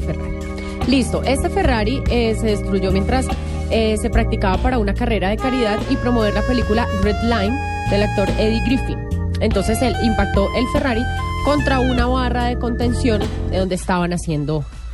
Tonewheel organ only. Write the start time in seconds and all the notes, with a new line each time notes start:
Already playing: G3 D#4 C#5
4.53 G#3 D4 A#4
9.51 F3 D#4 A4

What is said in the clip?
La Ferrari. Listo, este Ferrari eh, se destruyó mientras eh, se practicaba para una carrera de caridad y promover la película Red Line del actor Eddie Griffin. Entonces él impactó el Ferrari contra una barra de contención de donde estaban haciendo